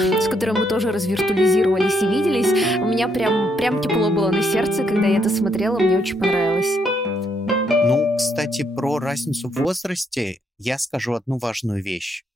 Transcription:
0.00 0.12 F#3 medium
0.12 2.01 G2 medium
0.12 0.28 A4 loud
0.55 1.18 B4 loud
1.19 1.30 G4 medium
1.37 2.42 F#4 medium
1.80 2.63 G4 medium
2.02 2.44 G2 medium
2.44 2.63 A2 medium
2.44 2.62 F#4 medium
2.62 3.87 B2 medium
2.62 3.88 F4 medium
3.26 3.70 C#3 medium
3.26 3.89 A4 medium
3.71 3.90 D3 medium
3.90 5.13 E3 medium
3.90 4.32 G#4 medium
4.33 5.15 G4 medium
4.52 4.95 G3 medium
4.96 5.15 G#3 medium
5.16 7.04 A2 medium
5.79 5.96 F#4 medium
6.24 6.85 G4 medium
6.86 7.48 B4 medium
7.05 7.47 G2 medium
7.48 7.67 A2 medium
7.48 7.60 C5 medium
7.68 9.65 A#2 medium
7.68 8.94 D5 loud
9.56 9.65 C3 medium

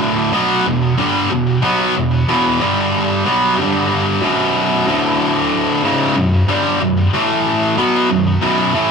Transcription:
0.00 0.33 D2 medium
0.00 0.32 A2 loud
0.00 0.33 D3 loud
0.33 0.65 B2 medium
0.33 0.65 F#3 loud
0.33 0.65 B3 loud
0.66 0.92 E2 medium
0.66 0.92 B2 medium
0.98 1.30 G2 medium
0.98 1.30 D3 medium
0.98 1.30 G3 medium
1.30 1.57 E2 medium
1.30 1.57 B2 medium
1.62 1.94 B2 loud
1.62 1.95 F#3 medium
1.62 1.95 B3 loud
1.96 2.22 E2 medium
1.96 2.22 B2 medium
2.28 2.60 E2 medium
2.28 2.60 B2 loud
2.28 2.60 E3 loud
2.61 3.24 G2 loud
2.61 3.25 D3 medium
2.61 3.25 G3 loud
3.25 3.58 B2 medium
3.25 3.58 F#3 loud
3.25 3.57 B3 loud
3.57 4.21 G2 medium
3.57 4.22 D3 medium
3.57 4.22 G3 medium
4.22 4.86 B1 medium
4.22 4.86 F#2 medium
4.22 4.86 B2 medium
4.87 5.83 D2 medium
4.87 5.83 A2 medium
4.87 5.83 D3 medium
5.84 6.15 C#2 medium
5.84 6.15 G#2 medium
5.84 6.16 C#3 loud
6.16 6.42 B1 medium
6.16 6.42 F#2 medium
6.49 6.80 G2 medium
6.49 6.80 D3 medium
6.49 6.80 G3 loud
6.81 7.07 B1 medium
6.81 7.07 F#2 medium
7.13 7.77 A2 medium
7.13 7.77 E3 medium
7.13 7.77 A3 medium
7.77 8.09 B2 medium
7.77 8.09 F#3 medium
7.77 8.09 B3 loud
8.10 8.36 B1 medium
8.10 8.36 F#2 medium
8.41 8.73 B1 medium
8.41 8.73 F#2 medium
8.41 8.73 B2 medium
8.74 8.90 A2 medium
8.74 8.90 E3 loud
8.74 8.90 A3 medium

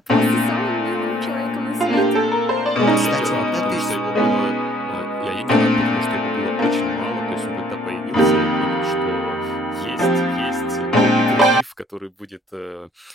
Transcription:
0.10 2.82 A#2 soft
0.10 2.83 A3 soft
0.10 2.82 C4 soft
0.10 1.91 D4 soft
1.81 2.02 F4 soft
1.90 2.81 A#3 soft
1.90 2.82 D4 soft
1.97 2.21 G4 soft
2.15 2.46 A4 soft
2.32 2.60 A#4 soft
2.49 2.69 C5 soft
2.66 2.89 D5 soft
2.76 5.47 B2 soft
2.76 4.14 G#3 soft
2.83 4.17 C#4 soft
2.87 5.52 D#4 soft
4.15 5.49 G#3 soft
4.15 5.50 B3 soft
4.15 5.51 C#4 soft
5.49 8.18 A#2 soft
5.49 8.18 A3 soft
5.49 8.18 C4 soft
5.49 6.61 D4 soft
6.59 8.16 A#3 soft
6.59 8.19 D4 soft
8.14 10.92 F2 soft
8.14 10.93 D#3 soft
8.14 10.94 A#3 soft
8.18 10.01 G4 soft
9.99 10.93 F3 soft
9.99 10.93 C4 soft
9.99 10.95 G4 soft
10.93 11.61 A#2 soft
10.93 11.61 G#3 soft
10.93 11.61 C4 soft
10.93 11.61 D4 soft
10.97 11.40 G5 soft
11.39 11.61 C5 medium
11.39 11.61 D5 medium
11.39 11.61 G5 medium

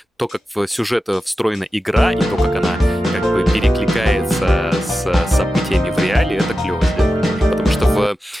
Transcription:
0.29 closed hi-hat soft
0.71 closed hi-hat soft
1.13 closed hi-hat medium
1.55 closed hi-hat medium
1.95 2.32 A#1 medium
1.95 2.58 A#2 medium
1.95 3.62 D3 medium
1.95 3.62 F3 medium
1.95 3.62 A3 soft
1.95 2.27 A#3 medium
1.95 3.62 A#3 medium
1.95 2.27 F4 medium
1.95 5.28 F4 medium
1.95 2.28 A4 medium
1.95 2.28 D5 medium
1.95 kick loud
1.95 closed hi-hat medium
2.21 snare loud
2.21 closed hi-hat medium
2.36 2.59 D2 medium
2.36 2.69 A#3 medium
2.36 2.69 F4 medium
2.36 2.69 A4 medium
2.36 2.70 F5 medium
2.36 kick medium
2.36 closed hi-hat medium
2.62 2.77 D#2 medium
2.62 snare loud
2.62 closed hi-hat medium
2.79 3.16 F2 medium
2.79 3.11 A#3 medium
2.79 3.11 F4 medium
2.79 3.11 A4 medium
2.79 3.12 D5 medium
2.79 kick loud
2.79 closed hi-hat medium
3.04 snare loud
3.04 closed hi-hat medium
3.21 3.57 A#1 medium
3.21 3.53 A#3 medium
3.21 3.53 F4 medium
3.21 3.53 A4 medium
3.21 3.54 C5 medium
3.21 closed hi-hat medium
3.46 kick medium
3.46 snare loud
3.46 closed hi-hat medium
3.62 4.00 B1 medium
3.62 4.26 B2 medium
3.62 5.30 G3 medium
3.62 3.94 B3 medium
3.62 5.30 B3 soft
3.62 6.96 D#4 medium
3.62 3.95 F4 medium
3.62 3.95 G4 medium
3.62 3.95 D#5 medium
3.62 kick loud
3.62 closed hi-hat medium
3.88 snare loud
3.88 closed hi-hat medium
4.05 4.26 D#2 medium
4.05 4.37 B3 medium
4.05 4.37 F4 medium
4.05 4.37 G4 medium
4.05 4.38 F5 medium
4.05 kick medium
4.05 closed hi-hat medium
4.30 4.48 B1 medium
4.30 snare loud
4.30 closed hi-hat medium
4.46 4.83 D2 medium
4.46 4.78 B3 medium
4.46 4.79 F4 medium
4.46 4.79 G4 medium
4.46 4.79 D5 medium
4.46 kick loud
4.46 closed hi-hat medium
4.72 snare loud
4.72 closed hi-hat medium
4.89 5.25 B1 medium
4.89 5.13 B4 medium
4.89 5.12 D5 medium
4.89 5.12 F5 medium
4.89 closed hi-hat medium
5.14 5.31 D5 soft
5.14 5.54 G5 medium
5.14 5.30 A5 medium
5.14 kick medium
5.14 snare loud
5.14 closed hi-hat medium
5.31 5.67 C2 medium
5.31 5.94 C3 medium
5.31 6.98 A#3 medium
5.31 5.62 C4 medium
5.31 6.98 C4 soft
5.31 5.63 D#4 medium
5.31 8.06 G4 medium
5.31 5.63 A#4 medium
5.31 5.63 D5 medium
5.31 kick loud
5.31 closed hi-hat medium
5.55 snare loud
5.55 closed hi-hat medium
5.72 6.09 G1 medium
5.72 6.04 C4 medium
5.72 6.04 D#4 medium
5.72 6.05 A#4 medium
5.72 6.05 D#5 medium
5.72 kick medium
5.72 closed hi-hat medium
5.98 snare loud
5.98 closed hi-hat medium
6.14 6.51 G1 medium
6.14 6.46 C4 medium
6.14 6.47 D#4 medium
6.14 6.47 A#4 medium
6.14 6.47 F5 medium
6.14 kick loud
6.14 closed hi-hat medium
6.39 snare loud
6.39 closed hi-hat medium
6.57 6.93 E1 medium
6.57 6.81 F5 medium
6.57 6.80 A#5 medium
6.57 closed hi-hat medium
6.81 7.22 A#4 medium
6.81 7.22 D#5 medium
6.81 kick medium
6.81 snare medium
6.81 closed hi-hat medium
6.97 7.35 F1 medium
6.97 8.06 D#3 medium
6.97 7.30 A3 medium
6.97 8.06 A3 medium
6.97 7.30 D#4 medium
6.97 8.06 F4 medium
6.97 7.30 G4 medium
6.97 7.31 D5 medium
6.97 kick loud
6.97 closed hi-hat medium
7.23 snare loud
7.23 closed hi-hat medium
7.40 7.62 A1 medium
7.40 7.72 A3 medium
7.40 7.72 D#4 medium
7.40 7.73 G4 medium
7.40 7.64 D5 medium
7.40 kick medium
7.40 closed hi-hat medium
7.65 7.81 D2 medium
7.65 7.82 D5 medium
7.65 kick medium
7.65 snare loud
7.65 closed hi-hat medium
7.83 8.06 C2 medium
7.83 8.06 A3 medium
7.83 8.06 D#4 medium
7.83 8.06 G4 medium
7.83 8.06 D5 medium
7.83 8.06 F5 medium
7.83 kick loud
7.83 closed hi-hat medium

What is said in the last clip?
то, как в сюжет встроена игра и то, как она как бы перекликается с событиями в реале, это клево сделано тоже. Потому что в,